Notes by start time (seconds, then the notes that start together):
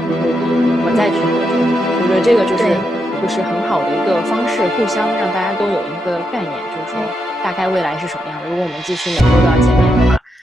0.08 E2 E3 G3 B3 E4 G4 B4 E5
0.28 E4
0.47 G3
0.66 E3
0.85 E4
1.04 E4
1.23 E3
1.43 E4
1.61 E3
1.80 G3
2.00 G3
2.19 E3
2.56 E4
2.76 E3
2.94 G3
3.12 D2 D3 A3 D4 F4 A4 F5, taiko
3.32 D4
3.51 F3
3.70 D3
3.89 D4
4.08 D4
4.27 D3, taiko
4.46 D4
4.65 D3
4.84 F3
5.03 F3
5.22 D3
5.59 D4
5.78 D3
5.98 F3
6.15 D2 D3 A3 D4 F4 A4 F5, taiko, reverse cymbal
6.36 D4
6.55 F3
6.73 D3, taiko
6.92 D4
7.12 D4
7.30 D3, taiko
7.50 D4
7.68 D3
7.88 F3
8.08 F3
8.26 D3
8.44 taiko mid
8.63 D4, taiko low-mid
8.82 D3, taiko low-mid
9.02 F3, taiko low
9.20 B1 B2 F#3 B3 D4 F#4 B4 D5 F#5, taiko, impact
9.40 B2 B3 F#4
9.59 B1 B2 B3 D4 F#4
9.78 B2 F#3 B3, taiko
9.96 B1 B2 B3 F#4 E5
10.15 B2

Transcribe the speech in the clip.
目的，我们再去合作。我觉得这个就是就是很好的一个方式，互相让大家都有一个概念，就是说。大概未来是什么样的？如果我们继续每周都要见面的话，